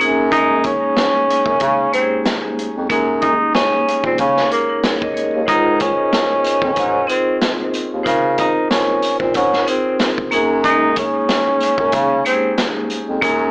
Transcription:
0.00 0.74 F#2 loud
0.00 0.25 A#3 loud
0.00 0.26 C#4 medium
0.00 0.26 D#4 medium
0.00 0.27 G#4 loud
0.00 closed hi-hat medium
0.32 1.30 C#4 medium
0.32 0.61 D#4 loud
0.32 1.31 D#4 medium
0.32 1.31 G#4 medium
0.32 kick loud
0.32 closed hi-hat loud
0.38 1.33 A#3 medium
0.64 1.90 C#4 medium
0.64 kick medium
0.64 closed hi-hat medium
0.97 snare loud
0.97 closed hi-hat medium
1.30 closed hi-hat medium
1.46 1.59 F#2 medium
1.46 kick loud
1.60 1.90 C#3 loud
1.60 kick medium
1.60 closed hi-hat medium
1.93 2.68 G#3 medium
1.93 2.67 A#3 medium
1.93 2.23 C4 medium
1.93 2.68 D#4 medium
1.93 2.02 G4 medium
1.93 closed hi-hat medium
2.02 2.72 G#4 medium
2.25 snare loud
2.25 closed hi-hat medium
2.59 closed hi-hat medium
2.76 2.89 F2 medium
2.89 3.35 F#2 loud
2.89 3.88 A#3 medium
2.89 3.88 C#4 medium
2.89 3.89 D#4 medium
2.89 3.89 G#4 loud
2.89 kick loud
2.89 closed hi-hat medium
3.21 3.51 D#4 medium
3.21 kick medium
3.21 closed hi-hat medium
3.54 4.01 C#4 medium
3.54 snare loud
3.54 closed hi-hat medium
3.88 closed hi-hat medium
4.04 4.17 A#2 medium
4.04 4.18 C4 medium
4.04 kick loud
4.18 4.48 C#3 loud
4.18 4.49 C#4 medium
4.18 kick loud
4.18 closed hi-hat medium
4.37 snare soft
4.50 4.81 A#3 medium
4.50 4.68 G#4 medium
4.50 4.68 C#5 medium
4.50 closed hi-hat medium
4.69 4.83 D#4 medium
4.69 4.83 A#4 medium
4.84 5.01 G#4 medium
4.84 5.01 C#5 medium
4.84 snare loud
4.84 closed hi-hat medium
5.02 5.16 A#4 medium
5.02 5.16 D#5 medium
5.02 kick loud
5.14 5.32 G#4 medium
5.14 5.32 C#5 medium
5.14 closed hi-hat medium
5.34 5.50 D#2 medium
5.34 5.65 A#4 soft
5.34 5.64 D#5 medium
5.46 5.93 C#2 loud
5.46 6.45 D#4 medium
5.46 5.77 D#4 loud
5.46 6.46 F4 medium
5.46 6.46 G#4 medium
5.46 6.45 C5 medium
5.46 kick loud
5.46 closed hi-hat medium
5.46 sleigh bells medium
5.80 7.06 C#4 medium
5.80 kick medium
5.80 closed hi-hat medium
5.80 sleigh bells medium
6.13 snare loud
6.13 closed hi-hat medium
6.13 sleigh bells medium
6.44 closed hi-hat medium
6.44 sleigh bells medium
6.62 6.79 F2 loud
6.62 kick medium
6.76 7.06 G#2 loud
6.76 kick loud
6.76 closed hi-hat medium
6.76 sleigh bells soft
7.07 7.83 C4 medium
7.07 7.39 C4 medium
7.07 7.83 D#4 medium
7.07 7.84 F4 medium
7.07 7.84 G#4 medium
7.07 closed hi-hat medium
7.07 sleigh bells medium
7.41 snare loud
7.41 closed hi-hat medium
7.41 sleigh bells medium
7.74 closed hi-hat medium
7.74 sleigh bells medium
7.92 8.05 D#2 medium
8.03 8.51 C#3 loud
8.03 9.03 D#4 medium
8.03 9.04 F4 medium
8.03 9.04 A#4 loud
8.03 9.03 C5 medium
8.03 kick loud
8.03 closed hi-hat medium
8.03 sleigh bells medium
8.38 8.68 D#4 medium
8.38 kick medium
8.38 closed hi-hat medium
8.38 sleigh bells medium
8.70 9.17 C#4 medium
8.70 snare loud
8.70 closed hi-hat medium
8.70 sleigh bells medium
9.02 closed hi-hat medium
9.02 sleigh bells medium
9.19 9.33 A#2 medium
9.19 9.33 C4 medium
9.19 kick loud
9.34 9.64 G#2 loud
9.34 9.65 C#4 medium
9.34 kick loud
9.34 closed hi-hat medium
9.34 sleigh bells soft
9.53 snare soft
9.67 10.32 C4 medium
9.67 9.97 C4 medium
9.67 10.32 D#4 medium
9.67 10.32 F4 medium
9.67 10.33 G#4 medium
9.67 closed hi-hat medium
9.67 sleigh bells medium
9.99 snare loud
9.99 closed hi-hat medium
9.99 sleigh bells medium
10.18 kick loud
10.31 11.06 F#2 loud
10.31 10.58 A#3 loud
10.31 10.58 C#4 medium
10.31 10.59 D#4 medium
10.31 10.59 G#4 loud
10.31 closed hi-hat medium
10.31 sleigh bells medium
10.64 10.71 G#3 medium
10.64 11.62 C#4 medium
10.64 10.93 D#4 loud
10.64 11.63 D#4 medium
10.64 11.63 G#4 medium
10.64 kick loud
10.64 closed hi-hat loud
10.64 sleigh bells medium
10.70 11.65 A#3 medium
10.96 12.22 C#4 medium
10.96 kick medium
10.96 closed hi-hat medium
10.96 sleigh bells medium
11.29 snare loud
11.29 closed hi-hat medium
11.29 sleigh bells medium
11.60 closed hi-hat medium
11.60 sleigh bells medium
11.78 11.92 F#2 medium
11.78 kick loud
11.92 12.22 C#3 loud
11.92 kick loud
11.92 closed hi-hat medium
11.92 sleigh bells soft
12.25 13.00 G#3 medium
12.25 13.00 A#3 medium
12.25 12.55 C4 medium
12.25 13.01 D#4 medium
12.25 12.34 G4 medium
12.25 closed hi-hat medium
12.25 sleigh bells medium
12.34 13.04 G#4 medium
12.58 snare loud
12.58 closed hi-hat medium
12.58 sleigh bells medium
12.90 closed hi-hat medium
12.90 sleigh bells medium
13.08 13.21 F2 medium
13.22 13.51 F#2 loud
13.22 13.51 A#3 medium
13.22 13.51 C#4 medium
13.22 13.51 D#4 medium
13.22 13.51 G#4 loud
13.22 kick loud
13.22 closed hi-hat loud
13.22 sleigh bells medium

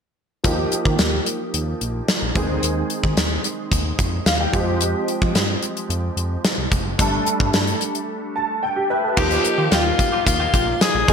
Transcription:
0.44 0.65 D#2 medium
0.44 2.31 F3 medium
0.44 2.32 A#3 medium
0.44 2.32 D#4 medium
0.44 2.32 G4 medium
0.44 kick medium
0.44 closed hi-hat medium
0.72 closed hi-hat medium
0.85 0.96 D#3 medium
0.85 kick medium
0.99 1.20 D#2 medium
0.99 snare loud
0.99 closed hi-hat medium
1.26 closed hi-hat medium
1.54 1.74 D#2 medium
1.54 closed hi-hat medium
1.81 2.02 A#1 medium
1.81 closed hi-hat medium
2.08 snare medium
2.08 closed hi-hat medium
2.22 2.32 A#1 medium
2.35 2.46 D#2 medium
2.35 4.49 D#3 medium
2.35 4.50 G#3 medium
2.35 4.50 C4 medium
2.35 4.51 G#4 medium
2.35 kick medium
2.35 closed hi-hat medium
2.49 2.59 D2 medium
2.63 2.83 D#2 loud
2.63 closed hi-hat medium
2.90 closed hi-hat medium
3.03 3.14 D#3 medium
3.03 kick medium
3.17 3.38 D#2 medium
3.17 snare loud
3.17 closed hi-hat medium
3.44 closed hi-hat medium
3.71 3.92 D#2 medium
3.71 kick medium
3.71 closed hi-hat medium
3.99 4.19 F2 medium
3.99 kick medium
3.99 closed hi-hat medium
4.26 4.47 D#2 medium
4.26 4.39 F5 medium
4.26 snare medium
4.26 closed hi-hat medium
4.40 4.78 G5 medium
4.52 4.95 F2 medium
4.52 6.67 F3 medium
4.52 6.68 G#3 medium
4.52 6.68 C4 medium
4.52 6.69 G4 medium
4.52 kick medium
4.52 closed hi-hat medium
4.81 closed hi-hat medium
5.08 closed hi-hat medium
5.22 5.32 F3 medium
5.22 kick medium
5.35 5.56 G2 loud
5.35 snare medium
5.35 closed hi-hat medium
5.62 closed hi-hat medium
5.77 closed hi-hat soft
5.89 6.10 F2 medium
5.89 closed hi-hat medium
6.17 6.37 F2 medium
6.17 closed hi-hat medium
6.45 snare loud
6.45 closed hi-hat medium
6.58 6.68 C2 medium
6.72 6.82 F1 medium
6.72 kick medium
6.72 closed hi-hat medium
6.85 6.95 F#1 medium
6.98 7.20 G1 loud
6.98 8.86 G3 medium
6.98 8.86 A3 medium
6.98 8.87 D4 medium
6.98 8.34 A4 medium
6.98 kick medium
6.98 closed hi-hat loud
7.26 closed hi-hat medium
7.40 7.50 G2 loud
7.40 kick medium
7.53 7.74 G2 medium
7.53 snare loud
7.53 closed hi-hat medium
7.67 closed hi-hat soft
7.81 closed hi-hat medium
7.95 closed hi-hat soft
8.36 8.61 A5 medium
8.63 8.88 G5 medium
8.76 8.89 G4 medium
8.90 9.03 B4 medium
8.90 9.16 E5 medium
9.03 9.29 A4 medium
9.17 9.38 D#2 loud
9.17 10.08 F3 medium
9.17 9.42 A#3 medium
9.17 10.08 A#3 medium
9.17 10.08 D#4 medium
9.17 9.43 F4 medium
9.17 9.73 G4 medium
9.17 10.09 G4 medium
9.17 9.43 G4 medium
9.17 kick loud
9.17 crash medium
9.31 closed hi-hat medium
9.45 closed hi-hat medium
9.58 9.68 D#3 medium
9.58 9.70 A#3 soft
9.58 9.71 F4 medium
9.58 9.72 G4 medium
9.71 9.92 D#2 medium
9.71 9.91 A#3 medium
9.71 10.26 F4 medium
9.71 9.85 F4 medium
9.71 9.84 G4 medium
9.71 snare loud
9.71 closed hi-hat medium
9.85 muted clean electric guitar stroke soft
9.99 muted clean electric guitar stroke soft
9.99 kick medium
9.99 closed hi-hat medium
10.12 10.25 A#3 soft
10.12 10.25 F4 soft
10.12 10.26 G4 medium
10.26 10.47 D#2 medium
10.26 10.83 F4 medium
10.26 muted clean electric guitar stroke soft
10.26 kick medium
10.26 closed hi-hat medium
10.40 10.52 A#3 soft
10.40 10.53 F4 soft
10.40 10.54 G4 medium
10.53 10.74 A#1 medium
10.53 10.73 A#3 medium
10.53 10.68 F4 medium
10.53 10.66 G4 medium
10.53 kick medium
10.53 closed hi-hat medium
10.68 muted clean electric guitar stroke soft
10.81 11.12 G#4 medium
10.81 snare loud
10.81 closed hi-hat medium
10.95 11.05 A#1 medium
10.95 muted clean electric guitar stroke soft
11.08 11.12 D#2 medium
11.08 11.12 D#3 medium
11.08 11.12 G#3 medium
11.08 11.12 C4 medium
11.08 11.12 D#4 medium
11.08 kick loud
11.08 closed hi-hat medium

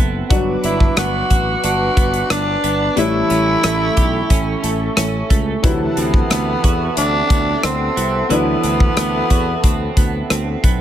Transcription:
0.00 0.21 F#1 medium
0.00 0.27 C3 medium
0.00 0.30 E3 medium
0.00 0.26 F#3 medium
0.00 0.97 B3 medium
0.00 0.37 C4 medium
0.00 0.27 E4 medium
0.00 1.30 F#4 medium
0.00 0.27 A4 medium
0.00 0.26 B4 medium
0.00 0.27 E5 medium
0.00 2.93 F#5 medium
0.00 0.27 A5 medium
0.29 0.55 G1 medium
0.29 2.93 F#3 medium
0.29 2.97 F#3 medium
0.29 2.93 B3 medium
0.29 2.93 D4 medium
0.29 2.94 F#4 medium
0.29 2.95 B4 medium
0.29 2.95 D6 medium
0.29 kick loud
0.29 closed hi-hat medium
0.64 0.88 G1 medium
0.64 1.62 D4 medium
0.64 0.96 E4 medium
0.64 closed hi-hat medium
0.80 kick medium
0.97 1.21 G1 medium
0.97 1.96 B3 medium
0.97 1.60 F#4 medium
0.97 cross-stick loud
0.97 closed hi-hat medium
1.30 1.55 A1 medium
1.30 3.04 F#4 medium
1.30 kick medium
1.30 closed hi-hat medium
1.64 1.88 G1 medium
1.64 2.29 D4 medium
1.64 2.27 F#4 loud
1.64 closed hi-hat medium
1.97 2.21 G1 medium
1.97 2.62 B3 medium
1.97 kick medium
1.97 closed hi-hat medium
2.14 closed hi-hat medium
2.30 2.55 G1 loud
2.30 3.04 D4 medium
2.30 2.94 D4 medium
2.30 cross-stick loud
2.30 closed hi-hat medium
2.64 2.88 G1 medium
2.64 3.04 B3 medium
2.64 closed hi-hat medium
2.96 3.21 A1 loud
2.96 5.63 E3 medium
2.96 5.59 G3 medium
2.96 5.60 A3 medium
2.96 5.60 C#4 medium
2.96 4.94 E4 loud
2.96 5.61 E4 medium
2.96 5.61 A4 medium
2.96 10.80 E5 medium
2.96 5.61 C#6 medium
2.96 closed hi-hat medium
3.30 3.55 A1 medium
3.30 4.29 C#4 medium
3.30 closed hi-hat medium
3.64 3.88 A1 medium
3.64 4.63 A3 medium
3.64 cross-stick loud
3.64 closed hi-hat medium
3.97 4.21 B1 medium
3.97 5.70 G4 medium
3.97 kick medium
3.97 closed hi-hat medium
4.30 4.54 A1 medium
4.30 4.95 C#4 medium
4.30 kick medium
4.30 closed hi-hat medium
4.63 4.88 A1 medium
4.63 5.30 A3 medium
4.63 closed hi-hat medium
4.97 5.21 A1 medium
4.97 5.70 C#4 medium
4.97 cross-stick loud
4.97 closed hi-hat medium
5.30 5.54 C#2 medium
5.30 6.30 A3 medium
5.30 kick medium
5.30 closed hi-hat medium
5.62 5.88 D2 loud
5.62 8.27 C3 medium
5.62 8.30 E3 medium
5.62 8.26 F#3 medium
5.62 8.27 E4 medium
5.62 10.80 A4 medium
5.62 8.26 B4 medium
5.62 10.80 F#5 medium
5.62 10.80 A5 medium
5.62 kick loud
5.62 closed hi-hat medium
5.97 6.21 D2 medium
5.97 6.94 B3 medium
5.97 6.97 C4 medium
5.97 closed hi-hat medium
6.14 kick medium
6.30 6.54 D2 medium
6.30 7.29 B3 medium
6.30 cross-stick loud
6.30 closed hi-hat medium
6.64 6.88 E2 medium
6.64 9.29 F#4 medium
6.64 kick medium
6.64 closed hi-hat medium
6.97 7.21 D2 medium
6.97 7.63 C4 medium
6.97 7.66 D4 loud
6.97 closed hi-hat loud
7.30 7.54 D2 medium
7.30 7.96 B3 medium
7.30 kick medium
7.30 closed hi-hat medium
7.63 7.88 D2 loud
7.63 8.63 C4 medium
7.63 8.32 C4 medium
7.63 cross-stick loud
7.63 closed hi-hat medium
7.97 8.21 C2 medium
7.97 8.96 B3 medium
7.97 closed hi-hat medium
8.29 8.54 D2 loud
8.29 10.80 E3 medium
8.29 10.80 F#3 medium
8.29 10.31 B3 loud
8.29 10.80 D4 medium
8.29 10.80 E4 medium
8.29 10.80 B4 medium
8.29 closed hi-hat medium
8.63 8.88 D2 medium
8.63 9.64 C4 medium
8.63 closed hi-hat medium
8.80 kick medium
8.97 9.21 D2 medium
8.97 9.96 B3 medium
8.97 cross-stick loud
8.97 closed hi-hat medium
9.30 9.55 E2 medium
9.30 10.80 F#4 medium
9.30 kick medium
9.30 closed hi-hat medium
9.64 9.88 D2 medium
9.64 10.30 C4 medium
9.64 kick medium
9.64 closed hi-hat medium
9.97 10.21 D2 medium
9.97 10.63 B3 medium
9.97 kick medium
9.97 closed hi-hat medium
10.30 10.55 D2 medium
10.30 10.80 C4 medium
10.30 cross-stick loud
10.30 closed hi-hat medium
10.64 10.80 B1 medium
10.64 10.80 B3 medium
10.64 kick medium
10.64 closed hi-hat medium

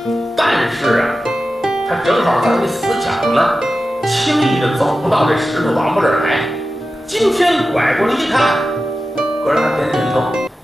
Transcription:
0.00 0.44 F4 soft
0.00 0.40 A4 medium
0.05 0.86 A#3 medium
0.45 1.15 G2 medium
0.45 2.03 F4 medium
0.84 2.44 A#3 medium
0.84 1.22 D5 medium
1.25 3.60 A4 medium
1.25 1.63 C5 medium
1.64 2.35 G2 medium
1.64 2.02 G4 medium
2.04 2.82 F4 medium
2.04 2.42 D5 medium
2.43 3.22 A#3 medium
2.43 2.81 C5 medium
2.83 3.54 G2 medium
2.83 5.16 F4 medium
2.83 3.21 G4 medium
3.23 5.60 A#3 medium
3.23 3.60 D5 medium
3.62 5.15 A4 medium
3.62 4.00 C5 medium
4.01 4.40 A#2 medium
4.01 4.40 G4 medium
4.40 4.79 C3 medium
4.40 5.95 G4 medium
4.79 5.19 D3 medium
5.19 5.91 D#3 medium
5.19 6.80 D#4 medium
5.62 7.18 A#3 medium
6.01 8.38 G4 medium
6.40 7.10 D#3 medium
6.81 7.57 D#4 medium
7.19 7.97 A#3 medium
7.58 8.29 D#3 medium
7.58 9.14 D#4 medium
7.98 9.53 A#3 medium
8.39 9.96 G4 medium
8.39 9.15 D5 medium
8.76 9.47 D#3 medium
9.15 9.90 D#4 medium
9.15 9.55 D5 medium
9.54 9.94 A#3 medium
9.54 9.94 C5 medium
9.93 10.47 D3 medium
9.93 10.47 F#3 medium
9.93 10.33 C4 medium
9.93 10.32 F#4 medium
9.98 10.47 D#4 medium
10.34 10.47 C4 medium
10.34 10.47 C5 medium

